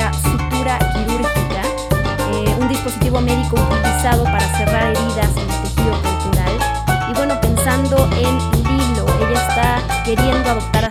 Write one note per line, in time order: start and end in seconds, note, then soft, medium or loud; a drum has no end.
0.00 0.77 D2 medium
0.00 0.14 D4 medium
0.00 0.14 F#4 medium
0.00 0.14 A4 medium
0.13 closed hi-hat medium
0.24 0.33 D4 medium
0.24 0.33 F#4 medium
0.24 0.34 A4 medium
0.24 kick medium
0.24 closed hi-hat medium
0.24 shaker medium
0.38 0.47 D4 medium
0.38 0.47 F#4 medium
0.38 0.48 C5 medium
0.51 0.85 D4 medium
0.51 0.86 F#4 medium
0.51 0.86 A4 medium
0.51 closed hi-hat medium
0.51 shaker medium
0.68 closed hi-hat medium
0.80 1.36 A1 medium
0.80 1.23 F#5 medium
0.80 kick loud
0.80 closed hi-hat medium
0.80 shaker loud
0.95 cross-stick medium
1.08 1.25 D4 medium
1.08 1.25 F#4 medium
1.08 1.25 A4 medium
1.08 closed hi-hat medium
1.08 shaker medium
1.22 1.66 D5 medium
1.22 closed hi-hat medium
1.35 1.88 G#1 medium
1.35 1.52 D4 medium
1.35 1.53 F#4 medium
1.35 1.53 C5 medium
1.35 kick medium
1.35 closed hi-hat medium
1.35 shaker loud
1.50 cross-stick medium
1.62 1.88 D4 medium
1.62 1.88 F#4 medium
1.62 1.92 C5 medium
1.62 1.89 C5 medium
1.62 closed hi-hat medium
1.62 shaker medium
1.77 closed hi-hat medium
1.90 2.98 G1 medium
1.90 2.05 D5 medium
1.90 kick loud
1.90 closed hi-hat medium
1.90 shaker medium
2.04 2.13 D4 medium
2.04 2.13 G4 medium
2.04 2.14 A#4 medium
2.04 2.18 D5 medium
2.04 cross-stick medium
2.18 2.35 D4 medium
2.18 2.36 G4 medium
2.18 2.36 A#4 medium
2.18 2.25 C5 medium
2.18 closed hi-hat medium
2.18 shaker medium
2.32 2.58 A#4 medium
2.32 closed hi-hat medium
2.46 2.55 D4 medium
2.46 2.55 G4 medium
2.46 2.55 C5 medium
2.46 kick medium
2.46 closed hi-hat medium
2.46 shaker medium
2.60 2.69 D4 medium
2.60 2.69 G4 medium
2.60 2.69 A#4 medium
2.73 3.07 D4 medium
2.73 3.07 G4 medium
2.73 3.08 A4 medium
2.73 closed hi-hat medium
2.73 shaker medium
2.88 closed hi-hat medium
3.01 3.53 D2 medium
3.01 kick loud
3.01 closed hi-hat medium
3.01 shaker medium
3.15 cross-stick medium
3.28 3.46 D4 medium
3.28 3.46 G4 medium
3.28 3.46 A#4 medium
3.28 closed hi-hat medium
3.28 shaker medium
3.43 closed hi-hat medium
3.55 4.09 D2 loud
3.55 3.73 D4 medium
3.55 3.73 G4 medium
3.55 3.74 A#4 medium
3.55 3.73 C5 medium
3.55 kick medium
3.55 closed hi-hat medium
3.55 shaker medium
3.71 3.84 D5 medium
3.71 cross-stick medium
3.83 4.09 D4 medium
3.83 4.09 G4 medium
3.83 4.10 A#4 medium
3.83 4.27 F#5 medium
3.83 closed hi-hat medium
3.83 shaker medium
3.98 closed hi-hat medium
4.12 5.19 D#2 medium
4.12 kick loud
4.12 closed hi-hat medium
4.12 shaker loud
4.25 4.34 D#4 medium
4.25 4.34 G4 medium
4.25 4.34 A#4 medium
4.25 4.32 G5 medium
4.38 4.56 D#4 medium
4.38 4.56 G4 medium
4.38 4.57 A#4 medium
4.38 4.52 A5 medium
4.38 closed hi-hat loud
4.38 shaker medium
4.54 4.68 G5 medium
4.54 closed hi-hat medium
4.67 4.76 D#4 medium
4.67 4.76 G4 medium
4.67 4.77 A#4 medium
4.67 4.80 D#5 medium
4.67 kick medium
4.67 closed hi-hat medium
4.67 shaker medium
4.81 4.89 D#4 medium
4.81 4.90 G4 medium
4.81 4.90 A#4 medium
4.81 4.95 D5 medium
4.95 5.28 D#4 medium
4.95 5.28 G4 medium
4.95 5.29 A#4 medium
4.95 6.29 C5 medium
4.95 closed hi-hat medium
4.95 shaker medium
5.09 closed hi-hat medium
5.22 5.78 A#1 medium
5.22 kick loud
5.22 closed hi-hat medium
5.22 shaker loud
5.37 cross-stick medium
5.48 5.66 D#4 medium
5.48 5.66 G4 medium
5.48 5.67 A#4 medium
5.48 closed hi-hat medium
5.48 shaker medium
5.65 closed hi-hat medium
5.77 6.30 D#2 medium
5.77 5.94 D#4 medium
5.77 5.95 G4 medium
5.77 5.95 A#4 loud
5.77 6.29 C5 medium
5.77 kick medium
5.77 closed hi-hat medium
5.77 shaker medium
5.92 cross-stick medium
6.04 6.30 D#4 loud
6.04 6.30 G4 medium
6.04 6.30 A4 loud
6.04 closed hi-hat medium
6.04 shaker medium
6.20 closed hi-hat medium
6.33 7.39 A1 medium
6.33 kick loud
6.33 closed hi-hat medium
6.33 shaker loud
6.46 6.55 E4 medium
6.46 6.55 A4 medium
6.46 6.56 C#5 medium
6.46 cross-stick medium
6.58 6.76 E4 medium
6.58 6.77 A4 medium
6.58 6.77 C#5 medium
6.58 6.89 G#5 loud
6.58 closed hi-hat medium
6.58 shaker medium
6.74 closed hi-hat medium
6.87 6.96 E4 medium
6.87 6.96 A4 medium
6.87 6.97 C#5 medium
6.87 7.17 F#5 loud
6.87 kick medium
6.87 closed hi-hat medium
6.87 shaker medium
7.00 7.10 E4 medium
7.00 7.10 A4 medium
7.00 7.10 C#5 medium
7.14 7.48 E4 medium
7.14 7.48 A4 medium
7.14 7.49 C#5 medium
7.14 7.23 E5 medium
7.14 closed hi-hat medium
7.14 shaker medium
7.29 7.58 E5 medium
7.29 closed hi-hat medium
7.42 7.95 E2 loud
7.42 kick loud
7.42 closed hi-hat medium
7.42 shaker loud
7.57 8.36 C#5 medium
7.57 cross-stick medium
7.69 7.87 E4 medium
7.69 7.87 A4 medium
7.69 7.87 C#5 medium
7.69 closed hi-hat medium
7.69 shaker medium
7.85 closed hi-hat medium
7.96 8.50 E2 medium
7.96 8.14 E4 medium
7.96 8.15 A4 medium
7.96 8.15 C#5 medium
7.96 kick medium
7.96 closed hi-hat medium
7.96 shaker medium
8.11 cross-stick medium
8.24 8.50 E4 medium
8.24 8.50 A4 medium
8.24 8.51 C#5 medium
8.24 closed hi-hat medium
8.24 shaker medium
8.39 closed hi-hat medium
8.53 9.60 D2 medium
8.53 kick loud
8.53 closed hi-hat medium
8.53 shaker loud
8.65 8.75 F#4 medium
8.65 8.75 A4 medium
8.65 8.75 D5 medium
8.78 8.97 F#4 medium
8.78 8.97 A4 medium
8.78 8.97 D5 loud
8.78 closed hi-hat medium
8.78 shaker medium
8.94 closed hi-hat medium
9.06 9.16 F#4 medium
9.06 9.17 A4 medium
9.06 9.17 C5 medium
9.06 9.22 C5 medium
9.06 kick medium
9.06 closed hi-hat medium
9.06 shaker medium
9.20 9.30 F#4 medium
9.20 9.30 A4 medium
9.20 9.36 D5 medium
9.20 9.30 D5 medium
9.34 9.69 F#4 medium
9.34 9.69 A4 medium
9.34 9.69 D5 medium
9.34 9.51 F#5 medium
9.34 closed hi-hat medium
9.34 shaker medium
9.49 9.64 G5 loud
9.49 closed hi-hat medium
9.62 10.16 A1 loud
9.62 9.92 A5 loud
9.62 kick loud
9.62 closed hi-hat medium
9.62 shaker medium
9.77 cross-stick medium
9.89 10.07 F#4 medium
9.89 10.08 A4 medium
9.89 10.08 D5 medium
9.89 10.16 G5 medium
9.89 closed hi-hat medium
9.89 shaker medium
10.04 closed hi-hat medium
10.16 10.44 C2 medium
10.16 10.35 F#4 medium
10.16 10.35 A4 medium
10.16 10.35 C5 medium
10.16 10.33 F#5 medium
10.16 kick medium
10.16 closed hi-hat medium
10.16 shaker medium
10.32 10.71 D5 medium
10.32 cross-stick medium
10.44 10.72 A1 medium
10.44 10.71 F#4 medium
10.44 10.71 A4 medium
10.44 10.71 D5 medium
10.44 closed hi-hat medium
10.44 shaker medium
10.60 closed hi-hat medium
10.74 10.87 G1 medium
10.74 kick loud
10.74 crash medium
10.74 shaker medium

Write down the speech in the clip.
a sutura quirúrgica, eh, un dispositivo médico utilizado para cerrar heridas en el tejido corporal y bueno, pensando en Lilo, ella está queriendo adoptar a